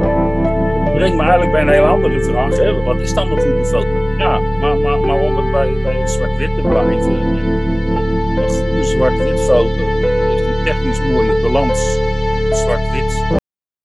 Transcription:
Already playing: A4
0.00 D1 E3 G3 C4 D5
0.05 E4
0.45 E5
0.86 D5
1.27 C5
1.69 G4
2.52 C5
3.37 B4
4.20 A4
4.62 A4
5.04 G4
5.87 C5
6.65 F3 A3
6.69 D1 C4 E4 A4 B4
7.96 A4
8.37 C5
9.20 C5
10.03 B4
11.29 A4
11.69 C5
12.52 E5
13.31 E3 G3
13.35 D1 C4 D5

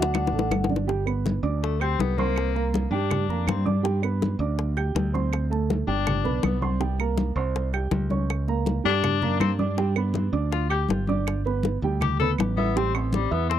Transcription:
Already playing: D2 F#3 D4 F#4 F#5
0.02 low bongo
0.14 low bongo, high conga, claves
0.27 low bongo
0.32 A1 A3 A4, high conga
0.39 low bongo
0.51 G1, low bongo, high conga, claves
0.64 low bongo
0.69 D4 D5, high conga
0.76 low bongo
0.87 G3 G4 G5, high bongo, high conga
1.06 B3 B4 B5, high bongo, high conga, claves
1.26 high bongo, high conga
1.43 D2 D4 D5 D6, high conga
1.63 A3, high bongo, high conga
1.80 C4 G4 G5 G6, high bongo, high conga, claves
1.99 C2 B3, high bongo, low bongo, high conga
2.18 A#3 C4 C5 C6, high bongo, high conga
2.36 high bongo, high conga, claves
2.55 A#3 A#4 A#5, high bongo, high conga
2.74 high bongo, high conga
2.91 G2 G3 D4 G4 G5, high conga
3.11 high bongo, high conga, low conga, claves
3.28 F2 A#3 A#4 A#5, high bongo, high conga
3.47 G2 C4, high bongo, low bongo, high conga, claves
3.65 D4 D5 D6, high conga
3.83 G3 G4 G5, high bongo, high conga
4.02 B3 B4 B5, high bongo, high conga, claves
4.22 high bongo, high conga
4.39 D2 D4 D5 D6, high conga
4.59 high bongo, high conga
4.76 G4 G5 G6, high bongo, high conga, claves
4.95 D2, high bongo, low bongo, high conga
5.13 C4 C5 C6, high bongo, high conga
5.33 high bongo, high conga, claves
5.50 A3 A4 A5, high bongo, high conga
5.70 high bongo, high conga
5.87 G1 G3 D4 G4 G5, high conga
6.07 high bongo, high conga, low conga, claves
6.24 B1 B3 B4 B5, high bongo, high conga, low conga
6.43 C2 B3, high bongo, low bongo, high conga, claves
6.61 C4 C5 C6, high conga
6.80 G3 G4 G5, high bongo, high conga
6.99 A#3 A#4 A#5, high bongo, high conga, claves
7.18 high bongo, high conga
7.36 C2 C4 C5 C6, high conga
7.56 high bongo, high conga
7.73 G4 G5 G6, high bongo, high conga, claves
7.91 C#2, high bongo, low bongo, high conga
8.10 C#4 C#5 C#6, high bongo, high conga
8.29 high bongo, high conga, claves
8.48 A#3 A#4 A#5, high bongo, high conga
8.66 high bongo, high conga
8.84 G2 G3 D4 G4 G5, high conga
9.03 high bongo, high conga, low conga, claves
9.22 F#2 A#3 A#4 A#5, high bongo, high conga, low conga
9.40 G2 C4, high bongo, low bongo, high conga, claves
9.59 D4 D5 D6, high conga
9.77 G3 G4 G5, high bongo, high conga
9.95 B3 B4 B5, high bongo, high conga, claves
10.14 high bongo, high conga
10.32 D2 D4 D5 D6, high conga
10.52 F4, high bongo, high conga
10.70 G4 G5 G6, high bongo, high conga, claves
10.89 G1, high bongo, low bongo, high conga
11.07 D4 D5 D6, high bongo, high conga
11.27 high bongo, high conga, claves
11.45 B3 B4 B5, high bongo, high conga
11.63 high bongo, high conga
11.82 D2 G3 G4 G5, high conga
12.01 G4, high bongo, high conga, low conga, claves
12.20 B3 A4 B4 B5, high bongo, high conga, low conga
12.38 A1, high bongo, low bongo, high conga, claves
12.57 B3 E4 E5 E6, high conga
12.76 G3 C4 G4 G5, high bongo, high conga
12.94 E3 C4 C5 C6, high bongo, high conga, claves
13.13 G3, high bongo, high conga
13.31 E2 B3 E4 E5 E6, high conga
13.49 C4, high bongo, high conga

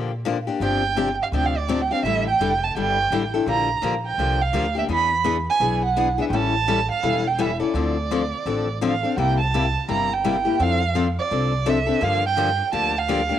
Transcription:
Already playing: A#2 D3 F3 A#3 D4 G4
0.25 D3 F3 A#3 D4 G4
0.47 A#3 D4 G4
0.60 G1 C3 F3 C4 D4 G4 G5
0.96 C3 F3 C4 D4 G4
1.23 F5
1.32 D2 C3 F3 C4 D4 G4 G5
1.46 F5
1.58 D5
1.68 C3 F3 C4 D4 G4
1.82 G5
1.91 C4 D4 G4 F5
2.03 A1 D3 G3 D4 E4 A4 E5
2.28 G5
2.40 F1 D3 G3 D4 E4 A4
2.64 A5
2.75 G1 D3 G3 D4 E4 A4 G5
3.10 A1 D3 G3 D4 E4 A4
3.34 D4 E4 A4
3.46 A#1 D3 F3 A#3 D4 G4 A#5
3.82 A#1 D3 F3 A#3 D4 G4
4.07 G5
4.18 C2 D3 F3 A#3 D4 G4
4.41 F5
4.53 D2 D3 F3 A#3 D4 G4
4.75 A#3 D4 G4 E5
4.88 E2 E3 B3 D4 G#4 B5
5.24 E3 B3 D4 G#4
5.50 G#5
5.60 B1 E3 B3 D4 G#4
5.86 F#5
5.96 E3 B3 D4 G#4
6.18 B3 D4 G#4 E5
6.29 A1 E3 G5
6.33 G3 C#4 E4 A4 A5
6.68 E3 G3 C#4 E4 A4
6.92 F5
7.03 E1 E3 G3 C#4 E4 A4
7.28 G5
7.38 E3 G3 C#4 E4 A4 E5
7.60 C#4 E4 A4 D5
7.74 D2 D3 F3 C4 D4 A4
8.11 D3 F3 C4 D4 A4
8.46 A1 D3 F3 C4 D4 A4
8.81 D3 F3 C4 D4 A4 F5
9.03 C4 D4 A4
9.17 C2 C3 G3 A#3 E4 G4 G5
9.40 A5
9.54 C3 G3 A#3 E4 G4
9.89 G1 C3 G3 A#3 E4 G4 A#5
10.13 G5
10.24 C3 G3 A#3 E4 G4
10.45 A#3 E4 G4
10.59 F2 F3 C4 D4 A4 F5
10.95 F3 C4 D4 A4
11.19 D5
11.31 C2 F3 C4 D4 A4
11.66 F3 C4 D4 A4 E5
11.87 C4 D4 A4
12.01 G2 D3 F3 A#3 D4 G4 F5
12.26 G5
12.37 D3 F3 A#3 D4 G4
12.72 D2 D3 F3 A#3 D4 G4 A5
12.99 F5
13.08 D3 F3 A#3 D4 G4
13.29 A#3 D4 G4

